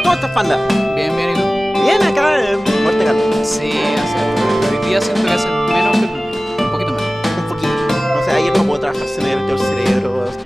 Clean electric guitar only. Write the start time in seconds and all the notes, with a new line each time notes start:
3.75 A4 D5
3.96 A4 D5
4.19 A4 D5
4.41 G4 C5
4.62 D5